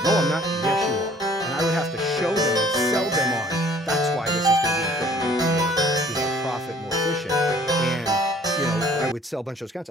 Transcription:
<<
  \new Staff \with { instrumentName = "Harpsichord" } { \time 3/4 \key a \minor \tempo 4 = 79 c''2 e''4 | d''16 c''16 d''16 e''16 d''4 e''8 f''16 g''16 | gis''4 e''16 b'16 c''16 d''16 e''4 | a'8 b'8 c''8 e''8 d''8 f''8 | }
  \new Staff \with { instrumentName = "Harpsichord" } { \clef bass \time 3/4 \key a \minor e8 f16 g16 a8 g16 f16 e8 d16 c16 | a,8 b,8 c8 e8 d8 f8 | e16 d16 c16 b,16 e8 d8 c4 | e8 d16 c16 e8 g8 f16 e16 d16 c16 | }
>>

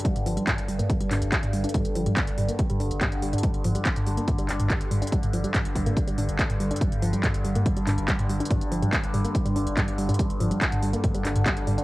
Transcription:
<<
  \new Staff \with { instrumentName = "Synth arpeggio sound" } { \clef bass \time 4/4 \key c \dorian \tempo 4 = 142 g16 r16 f16 g16 r8 g16 bes16 g16 g16 d'16 r16 g'16 r16 g16 d'16 | g16 r16 f16 g16 r8 g16 bes16 g16 g16 d'16 r16 g'16 r16 g16 d'16 | g16 r16 f16 g16 r8 g16 bes16 g16 g16 d'16 r16 g'16 r16 g16 d'16 | g16 r16 f16 g16 r8 g16 bes16 g16 g16 d'16 r16 g'16 r16 g16 d'16 |
g16 r16 f16 g16 r8 g16 bes16 g16 g16 d'16 r16 g16 r16 g16 d'16 | g16 r16 f16 g16 r8 g16 bes16 g16 g16 d'16 r16 g16 r16 g16 d'16 | g16 r16 f16 g16 r8 g16 bes16 g16 g16 d'16 r16 g16 r16 g16 d'16 | }
  \new Staff \with { instrumentName = "Synth drone" } { \clef bass \time 4/4 \key c \dorian <g, d>1~ | <g, d>1~ | <g, d>1~ | <g, d>1~ |
<g, d>1~ | <g, d>1~ | <g, d>1 | }
  \new Staff \with { instrumentName = "Sub bass" } { \clef bass \time 4/4 \key c \dorian r16 g,,16 g,,16 r8 g,,16 g,,16 r8 g,,16 g,,16 g,,16 r16 g,,16 g,,16 r16 | r16 g,,16 g,,16 r8 g,,16 g,,16 r8 g,,16 g,,16 g,,16 r16 g,,16 g,,16 r16 | r16 g,,16 g,,16 r8 g,,16 g,,16 r8 g,,16 g,,16 g,,16 r16 g,,16 g,,16 r16 | r16 g,,16 g,,16 r8 g,,16 g,,16 r8 g,,16 g,,16 g,,16 r16 g,,16 g,,16 r16 |
r16 g,,16 g,,16 r8 g,,16 g,,16 r8 g,,16 g,,16 g,,16 r16 g,,16 g,,16 r16 | r16 g,,16 g,,16 r8 g,,16 g,,16 r8 g,,16 g,,16 g,,16 r16 g,,16 g,,16 r16 | r16 g,,16 g,,16 r8 g,,16 g,,16 r8 g,,16 g,,16 g,,16 r16 g,,16 g,,16 r16 | }
  \new DrumStaff \with { instrumentName = "Drums" } \drummode { \time 4/4 <hh bd>16 <hh toml>16 hho16 hh16 <hc hh bd toml>16 hh16 hho16 <hh toml>16 <hh bd>16 hh16 <hc hho toml>16 hh16 <hc hh bd>16 <hh toml>16 hho16 hh32 hh32 | <hh bd toml>16 hh16 hho16 <hh toml>16 <hc hh bd>16 hh16 <hho toml>16 hh16 <hh bd>16 <hh toml>16 hho16 hh16 <hc hh bd toml>16 hh16 hho16 <hh toml>32 hh32 | <hh bd>16 hh16 <hho toml>16 hh16 <hc hh bd>16 <hh toml>16 hho16 hh16 <hh bd toml>16 hh16 <hc hho>16 <hh toml>16 <hc hh bd>16 hh16 <hho toml>16 hh32 hh32 | <hh bd>16 <hh toml>16 hho16 hh16 <hc hh bd toml>16 hh16 <hho bd>16 <hh toml>16 <hh bd>16 hh16 <hho toml>16 hh16 <hc hh bd>16 <hh toml>16 hho16 hh32 hh32 |
<hh bd>16 <hh toml>16 hho16 hh16 <hc hh bd toml>16 hh16 hho16 <hh toml>16 <hh bd>16 hh16 <hc hho toml>16 hh16 <hc hh bd>16 <hh toml>16 hho16 hh32 hh32 | <hh bd toml>16 hh16 hho16 <hh toml>16 <hc hh bd>16 hh16 <hho toml>16 hh16 <hh bd>16 <hh toml>16 hho16 hh16 <hc hh bd toml>16 hh16 hho16 <hh toml>32 hh32 | <hh bd>16 hh16 <hho toml>16 hh16 <hc hh bd>16 <hh toml>16 hho16 hh16 <hh bd toml>16 hh16 <hc hho>16 <hh toml>16 <hc hh bd>16 hh16 <hho toml>16 hh16 | }
>>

